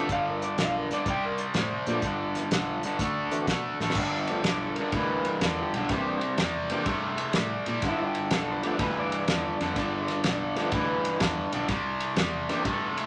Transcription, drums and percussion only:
0.09 kick, closed hi-hat
0.42 closed hi-hat
0.58 snare, closed hi-hat
0.91 snare, closed hi-hat
1.06 kick, closed hi-hat
1.38 closed hi-hat
1.54 snare, closed hi-hat
1.86 closed hi-hat
2.02 kick, snare, closed hi-hat
2.35 snare, closed hi-hat
2.51 snare, closed hi-hat
2.83 closed hi-hat
2.99 kick, closed hi-hat
3.31 closed hi-hat
3.47 kick, snare, closed hi-hat
3.80 snare
3.90 snare
3.95 kick, crash
4.27 ride
4.44 snare, ride
4.76 ride
4.92 kick, ride
5.25 ride
5.41 snare, ride
5.74 ride
5.89 kick, snare, ride
6.21 ride
6.38 snare, ride
6.70 ride
6.86 kick, ride
7.18 ride
7.33 snare, ride
7.66 ride
7.82 kick, snare, ride
8.15 ride
8.31 snare, ride
8.63 ride
8.79 kick, ride
9.12 ride
9.28 snare, ride
9.61 snare, ride
9.76 kick, snare, ride
10.08 snare, ride
10.24 snare, ride
10.56 snare, ride
10.72 kick, ride
11.05 ride
11.20 kick, snare, ride
11.52 ride
11.68 kick, snare, ride
12.00 ride
12.16 snare, ride
12.49 snare, ride
12.65 kick, ride
12.97 ride

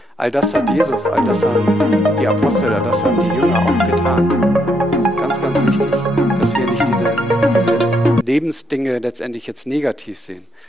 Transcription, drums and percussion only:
0.55 mid tom
1.18 mid tom
1.80 mid tom
2.43 mid tom
3.05 mid tom
3.68 mid tom
4.30 mid tom
4.93 mid tom
5.55 mid tom
6.17 mid tom
6.80 mid tom
7.43 mid tom
8.05 mid tom

